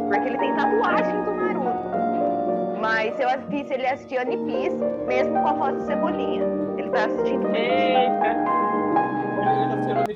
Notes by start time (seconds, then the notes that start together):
Already playing: A#1 A#3 D4 G#4 F5
0.14 G#5
0.39 A#3 D4 G#4 A#5
0.64 G#5
0.89 B1 F#3 D#4 F#4 D#5
1.40 A#1 F#3 D#4 F#4
1.66 F#5
1.93 A#1 G#3 D4 F4 F5
2.20 D5
2.45 D#2 F#3 A#3 F#4 D5
3.11 D#5
4.27 D#2 A#4
4.41 D#3
4.54 A#3 G4 C5
4.69 A#2
4.81 D5
4.96 D#3
5.08 A#3 G4 D#5
5.22 A#2
5.35 G5
5.49 D#3
5.63 A#3 G4
5.76 A#2
5.88 G2 D#5
6.01 D#3
6.15 A#3 G4
6.29 G3
6.41 D5
6.55 D#3
6.67 A#3 G4
6.80 G3
6.93 C5
7.05 D#3
7.18 A#3 G4 A#4
7.32 G3
7.42 G#2 D#5
7.57 G#3
7.69 G#3 D#4 F5
7.83 D#3
7.95 G5
8.09 G#3
8.21 G#3 D#4 G#5
8.36 D#3
8.46 C6
8.61 G#3
8.73 G#3 D#4
8.85 D#3
8.91 C2
8.96 G#5
9.10 D#3
9.22 G#3 D#4
9.35 C3
9.46 G5
9.59 D#3
9.73 G#3 D#4
9.86 C3
9.96 F5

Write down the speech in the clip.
Porque ele tem tatuagem do Naruto. Mas eu fiz ele assistir One Piece, mesmo com a voz de Cebolinha. Ele tá assistindo bonitinho. Eita. Olha, ele tá assistindo One